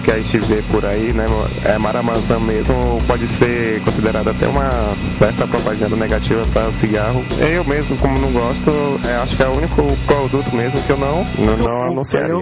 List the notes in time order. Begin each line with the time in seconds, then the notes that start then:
Already playing: B1 F#2 B2 D3 E3 B3
0.07 A1, crash
0.41 F#1, snare, crash
0.93 crash
1.10 kick
1.27 B0 B1 F#2 B2, kick, crash
1.80 crash
2.13 F#1, snare, crash
2.64 B1 F#2 B2, kick, crash
2.82 kick
3.00 D1, kick, crash
3.52 crash
3.86 B0, snare, crash
4.37 crash
4.54 kick
4.71 B0 B1 F#2 B2, kick, crash
5.23 crash
5.57 D1, snare, crash
6.09 B1 F#2 B2, kick, crash
6.44 F#1, kick, crash
6.95 A1, crash
7.30 F#1, snare, crash
7.82 crash
7.99 kick
8.16 B0 B1 F#2 B2, kick, crash
8.68 crash
9.02 F#1, snare, crash
9.54 B1 F#2 B2, kick, crash
9.72 kick
9.89 D1, kick, crash
10.40 F#5, crash
10.75 B0, snare, crash
11.27 E5, crash
11.44 kick
11.61 B0 B1 F#2 D3 F#3 B3, kick, crash